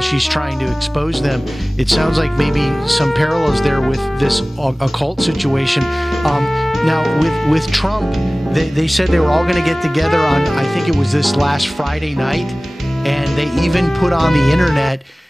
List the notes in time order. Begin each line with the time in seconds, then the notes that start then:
Already playing: D2 F#4
0.20 closed hi-hat
0.25 D#4
0.51 open hi-hat
0.55 D4
0.67 A1, open hi-hat
1.13 D#3 C4 D4 F#4, cross-stick, closed hi-hat
1.29 snare
1.46 snare
1.60 G1, open hi-hat
1.91 G3 A#3 F4 A4, snare, ride
2.07 G#1
2.38 G3 A#3 F4 A4, open hi-hat
2.53 A#1 G4, open hi-hat
2.87 A#4
3.00 cross-stick, closed hi-hat
3.31 A4, open hi-hat
3.46 G1 G3 A#3 F4 G4 A4, open hi-hat
3.81 F4
3.94 G4, closed hi-hat
4.24 G3 A#3 F4 A4, open hi-hat
4.40 A#1, open hi-hat
4.87 cross-stick, closed hi-hat
5.18 G2 F3 A#3 C4 A4, snare, open hi-hat
5.34 G1 F4, ride
5.64 muted upright bass stroke
5.81 D2, hi-hat pedal, ride
6.12 snare, ride
6.27 C2, ride
6.32 A4
6.74 A#1 A#4, hi-hat pedal, ride
7.04 F3 A3 C#4 G4, ride
7.20 A1, ride
7.24 A4
7.66 G1, hi-hat pedal, ride
8.00 F3 A3 C#4 G4
8.14 B1, ride
8.44 F3 A3 C#4 G4
8.59 C#2, hi-hat pedal, ride
9.06 D2 F3 C4 D4 A4, ride
9.11 F4
9.53 D#2, hi-hat pedal, ride
9.85 muted upright bass stroke
9.99 F2, ride
10.03 A4
10.30 F3 C4 D4 A4, kick
10.46 A2 G4, hi-hat pedal, ride
10.62 snare
10.78 snare
10.90 G2 E4, ride
10.95 F4
11.24 G3 B3 F4 G#4
11.38 F2, hi-hat pedal, ride
11.70 muted upright bass stroke, ride
11.85 D2, ride
12.16 G3 B3 F4 G4
12.32 B1, hi-hat pedal, ride
12.64 muted upright bass stroke, ride
12.79 C2 E4, ride
13.26 D2, snare, hi-hat pedal, ride
13.56 E3 C4 D4 B4, kick, ride
13.73 B1 G4, ride
14.20 C2 E3 C4 D4 B4, hi-hat pedal, ride
14.51 ride
14.66 D2 A4, ride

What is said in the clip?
she's trying to expose them. It sounds like maybe some parallels there with this occult situation. Um, now with with Trump, they they said they were all going to get together on I think it was this last Friday night, and they even put on the internet